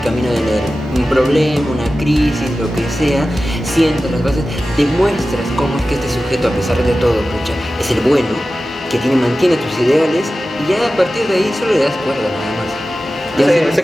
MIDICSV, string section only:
0, 0, Header, 1, 2, 480
1, 0, Start_track
1, 0, Tempo, 602410
1, 1731, Time_signature, 4, 2, 24, 8
1, 10962, End_track
2, 0, Start_track
2, 0, Title_t, "String section"
2, 0, Program_c, 0, 48
2, 5575, Note_on_c, 0, 71, 73
2, 5576, Note_on_c, 0, 83, 91
2, 5578, Note_on_c, 0, 76, 72
2, 5584, Note_on_c, 0, 68, 83
2, 7474, Note_off_c, 0, 71, 0
2, 7474, Note_off_c, 0, 83, 0
2, 7475, Note_off_c, 0, 76, 0
2, 7496, Note_on_c, 0, 75, 77
2, 7500, Note_on_c, 0, 84, 94
2, 7502, Note_on_c, 0, 72, 78
2, 9381, Note_off_c, 0, 68, 0
2, 9390, Note_off_c, 0, 75, 0
2, 9397, Note_on_c, 0, 69, 83
2, 9402, Note_on_c, 0, 77, 80
2, 10962, Note_off_c, 0, 69, 0
2, 10962, Note_off_c, 0, 72, 0
2, 10962, Note_off_c, 0, 77, 0
2, 10962, Note_off_c, 0, 84, 0
2, 10962, End_track
0, 0, End_of_file